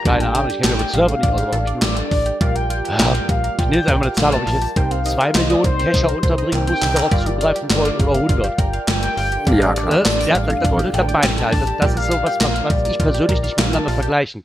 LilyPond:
<<
  \new Staff \with { instrumentName = "Soft synth lead" } { \time 4/4 \key g \minor \tempo 4 = 102 a''16 g''8. g''8 f''4. d''16 d''8. | f''16 g''8. g''8 f''8 g''4 f''16 a''8. | g''16 f''8. ees''16 d''16 c''4. g''16 g''8. | f''16 d''16 d''8 d''8 f''4 g''8 g''16 g''8. |
f''16 d''16 d''8 d''8 f''4 g''8 g''16 a''8. | g''16 f''8. r8 d''4. f''16 a''8. | }
  \new Staff \with { instrumentName = "Analog polysynth" } { \time 4/4 \key g \minor <d' g' a' d''>1 | <f' g' bes' d''>1 | <ees' g' bes' c''>1 | <f' g' bes' d''>1 |
<d' g' a' d''>1 | <f' g' bes' d''>1 | }
  \new Staff \with { instrumentName = "Synth arpeggio sound" } { \time 4/4 \key g \minor g16 a16 d'16 g'16 a'16 d''16 g16 a16 d'16 g'16 a'16 d''16 g16 a16 d'16 g'16 | g16 bes16 f'16 g'16 bes'16 f''16 g16 bes16 f'16 g'16 bes'16 f''16 g16 bes16 f'16 g'16 | bes16 c'16 ees'16 bes'16 c''16 ees''16 bes16 c'16 ees'16 bes'16 c''16 ees''16 bes16 c'16 ees'16 bes'16 | g16 bes16 f'16 g'16 bes'16 f''16 g16 bes16 f'16 g'16 bes'16 f''16 g16 bes16 f'16 g'16 |
g16 a16 d'16 g'16 a'16 d''16 g16 a16 d'16 g'16 a'16 d''16 g16 a16 d'16 g'16 | g16 bes16 f'16 g'16 bes'16 f''16 g16 bes16 f'16 g'16 bes'16 f''16 g16 bes16 f'16 g'16 | }
  \new Staff \with { instrumentName = "FM bass" } { \clef bass \time 4/4 \key g \minor a,,4 a,,8 a,,8 a,,8 a,,8 a,,8 a,,8 | bes,,4 bes,,8 bes,,8 bes,,8 bes,,8 bes,,8 bes,,8 | c,4 c,8 c,8 c,8 c,8 c,8 c,8 | g,,4 g,,8 g,,8 g,,8 g,,8 g,,8 g,,8 |
a,,4 a,,8 a,,8 a,,8 a,,8 a,,8 a,,8 | bes,,4 bes,,8 bes,,8 bes,,8 bes,,8 bes,,8 bes,,8 | }
  \new DrumStaff \with { instrumentName = "Drums" } \drummode { \time 4/4 <hh bd>16 hh16 hh16 hh16 <hc hh sn>16 hh16 hh16 hh16 <hh bd>16 hh16 hh16 hh16 <hc hh sn>16 hh16 <hho bd>16 hh16 | <hh bd>16 hh16 hh16 hh16 <hc hh sn>16 hh16 <hh bd>16 hh16 <hh bd>16 hh16 <hh bd>16 hh16 <hc hh sn>16 hh16 hho16 hh16 | <hh bd>16 hh16 hh16 hh16 <hc hh sn>16 hh16 <hh bd>16 hh16 <hh bd>16 hh16 <hh bd>16 hh16 <hc hh>16 hh16 <hc hho>16 <hc hh>16 | <hh bd>16 hh16 hh16 hh16 <hc hh sn>16 hh16 <hh bd>16 hh16 <hh bd>16 hh16 <hh bd>16 hh16 <hc hh sn>16 hh16 hho16 hh16 |
<hh bd>16 hh16 hh16 hh16 <hc hh sn>16 hh16 hh16 hh16 <hh bd>16 hh16 hh16 hh16 <hc hh sn>16 hh16 <hho bd>16 hh16 | <hh bd>16 hh16 hh16 hh16 <hc hh sn>16 hh16 <hh bd>16 hh16 <hh bd>16 hh16 <hh bd>16 hh16 <hc hh sn>16 hh16 hho16 hh16 | }
>>